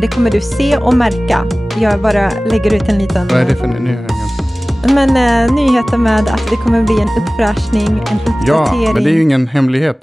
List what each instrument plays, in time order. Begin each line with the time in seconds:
Already playing: 808-style bass A#1, synth pluck A#2 F3 A#3
0.12 808-style bass C#2, synth pluck A#2, grand piano C5, snare, clap, closed hi-hat
0.31 808-style bass A#1, synth pluck F3, grand piano A#4, kick, closed hi-hat
0.51 808-style bass A#1, synth pluck A#2, grand piano C5, closed hi-hat
0.71 808-style bass C#2, synth pluck A#3, grand piano A#4, closed hi-hat
0.91 808-style bass A#1, synth pluck A#2, grand piano A#4, kick, closed hi-hat
1.11 synth pluck F3, closed hi-hat
1.31 synth pluck A#2, closed hi-hat
1.51 808-style bass A#2, synth pluck F3, kick, closed hi-hat
1.71 synth pluck A#2, grand piano G#4, snare, clap, closed hi-hat
1.81 808-style bass C#2
1.91 808-style bass A#1, synth pluck F3, grand piano A#4, kick, closed hi-hat
2.11 synth pluck A#2, closed hi-hat
2.30 synth pluck A#3, grand piano C5, closed hi-hat
2.50 808-style bass A#1, synth pluck A#2, grand piano C#5, kick, closed hi-hat
2.70 808-style bass A#1, synth pluck F3, kick, closed hi-hat
2.80 808-style bass A#1, kick
2.90 synth pluck A#2, closed hi-hat
3.09 808-style bass A#2, synth pluck F3, kick, open hi-hat
3.30 synth pluck A#2, grand piano A#4, snare, clap, closed hi-hat
3.49 808-style bass A#1, synth pluck F3, kick, closed hi-hat
3.60 grand piano F#4
3.69 synth pluck A#2, grand piano F4
3.89 synth pluck A#3
4.09 808-style bass A#1, analog synth pad C#3 A#3 F4 A#4, grand piano A#5, kick, closed hi-hat, crash
4.29 closed hi-hat
4.39 808-style bass F2, kick
4.49 closed hi-hat
4.55 closed hi-hat
4.62 closed hi-hat
4.68 808-style bass A#1, kick, closed hi-hat
4.88 grand piano G#5, snare, clap, closed hi-hat
5.08 808-style bass A#1, grand piano A#5, kick, closed hi-hat
5.28 closed hi-hat
5.48 808-style bass A#1, grand piano C6, kick, closed hi-hat
5.68 grand piano C#6, closed hi-hat
5.88 808-style bass C#2, kick, closed hi-hat
6.08 closed hi-hat
6.18 closed hi-hat
6.27 closed hi-hat
6.37 snare
6.47 grand piano C6, snare, clap, closed hi-hat
6.67 808-style bass A#1, grand piano A#5, kick
6.87 808-style bass A#1, grand piano C6, closed hi-hat
6.97 808-style bass A#1, kick
7.07 grand piano A#5, open hi-hat
7.17 808-style bass F3
7.27 808-style bass A#1, analog synth pad C#3 A#4, grand piano A#5, kick, closed hi-hat
7.47 closed hi-hat
7.57 808-style bass A#1, kick
7.67 closed hi-hat
7.73 808-style bass C#2, closed hi-hat
7.80 closed hi-hat
7.86 808-style bass A#2, kick, closed hi-hat
8.06 grand piano G#5, snare, clap, closed hi-hat
8.16 808-style bass C#2
8.26 808-style bass A#1, grand piano A#5, kick, closed hi-hat
8.46 closed hi-hat
8.66 808-style bass A#1, grand piano C6, kick, closed hi-hat
8.86 grand piano C#6, closed hi-hat